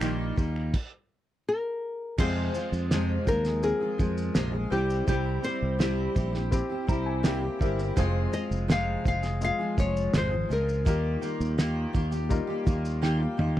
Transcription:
Already playing: G3 D#4 F4 A#4 F5
0.00 A#1 D#3 G3 A#3 D#4 F4, finger snap, shaker
0.36 D#2 G3 A#3 D#4 F4, kick, shaker
0.56 finger snap
0.74 kick, crash
1.49 A#4
2.18 F2 C3 F3 G#3 C4 F4 G#4 C5, kick, crash
2.54 F3 G#3 F4 G#4, shaker
2.72 F2, shaker
2.91 F2 C3 F3 G#3 F4 G#4, snare, shaker
3.26 D#2 F3 G#3 F4 G#4 A#4, kick, shaker
3.45 F3 G#3 F4 G#4, snare, shaker
3.62 C4 F4 G#4 A#4, shaker
3.80 F3 G#3 F4 G#4
3.98 F2 F3 G#3 F4 G#4, kick, shaker
4.18 shaker
4.34 A#1 F2 C3 F3 G#3 F4 G#4, snare, shaker
4.52 F3 G#3 F4 G#4
4.70 C2 G3 C4 E4 G4, shaker
4.90 shaker
5.07 C2 C3 G3 C4 E4 G4, kick, shaker
5.42 G3 C4 E4 G4 C5, shaker
5.62 C2
5.78 C3 G3 C4 E4 G4, snare, shaker
6.15 A#1 G3 C4 E4 G4, kick, shaker
6.33 C4 E4 G4, snare
6.51 C4 E4 G4, kick, shaker
6.70 C4 E4 G4
6.87 C2 G3 C4 E4 G4 A#5, kick, shaker
7.06 G#5
7.23 C3 G3 A#3 C4 E4 G4 G5, snare, shaker
7.42 C4 E4 G4
7.59 G1 G3 C4 E4 G4 A#4 E5, kick, shaker
7.79 E4 C5, shaker
7.96 F1 F2 C3 F3 G#3 C4 F4 G#4, kick, shaker
8.31 F3 G#3 F4 G#4 D#5, shaker
8.51 F1, shaker
8.68 F2 C3 F3 G#3 F4 G#4 F5, snare, shaker
9.05 F1 F3 G#3 F4 G#4 F5, kick, shaker
9.22 F3 G#3 F4 G#4, snare, shaker
9.41 G#3 F4 G#4 F5, shaker
9.58 F3 G#3 F4 G#4
9.77 F1 F3 G#3 F4 G#4 C#5, kick, shaker
9.96 shaker
10.13 G#1 F2 C3 F3 G#3 F4 G#4, snare, shaker
10.17 C5
10.31 F3 G#3 F4 G#4
10.49 C#2 F3 G#3 F4 G#4 A#4, shaker
10.69 shaker
10.85 D#2 D#3 G3 A#3 D#4 F4 G4 A#4, kick, shaker
11.21 D#3 A#3 F4 G4, shaker
11.40 D#2, shaker
11.58 D#3 A#3 F4 G4, snare, shaker
11.93 D#2 D#3 A#3 F4 G4, kick, shaker
12.11 A#3 F4 G4, shaker
12.29 G3 A#3 D#4 F4 A#4, kick, shaker
12.47 A#3 F4 G4
12.65 D#2 D#3 A#3 F4 G4, kick, shaker
12.85 shaker
13.02 D#3 A#3 F4 G4 G5, snare
13.20 A#3 F4 G4 F5
13.37 D#2 D#3 A#3 F4 G4 D#5, mid tom

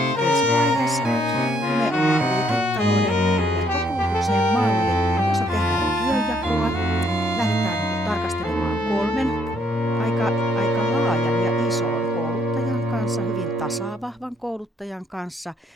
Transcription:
Already playing: C3 A3 D#4 C5 F5
0.17 C#3 A#4 A#5
0.46 A#2
0.75 C3 C#4
1.04 A#2 A#3 C#4 D#4 G#5
1.34 C3
1.62 C#3 F4
1.91 D#3 F#4 F#5
2.20 C3 D#4
2.49 A#2 F#4
2.78 G#2 A#3 F#4 G#4 D#5
3.08 F#2 A#4
3.38 F2 G#4
3.67 E2 G4 G5
3.97 F2 G4
4.14 A4
4.27 G2 A#4
4.56 A2 C4 E4 A4
4.87 F2
5.18 G2 G4
5.48 F2 F4 A5
5.79 D#2
6.11 C#2 D#4
6.42 D#2 A3 C4 D#4 F4 F5
6.75 F2 F#4
7.07 F#2 F4
7.40 A2 A3 D#4
7.74 F#2
8.08 F2 F4
8.44 D#2 A3 C4 D#4 A4 C5
8.80 C#2
9.18 D#2
9.56 A#2 A#4 C#5
9.64 A#3
9.71 C#4
9.78 F4
9.85 C#5

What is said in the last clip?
ensivaiheessa nyt nimenomaan liiketalouden verkkokoulutukseen malli, jossa tehdään työjakoa– lähdetään niin kuin tarkastelemaan kolmen aika, aika laajan ja ison kouluttajan kanssa, hyvin tasavahvan kouluttajan kanssa,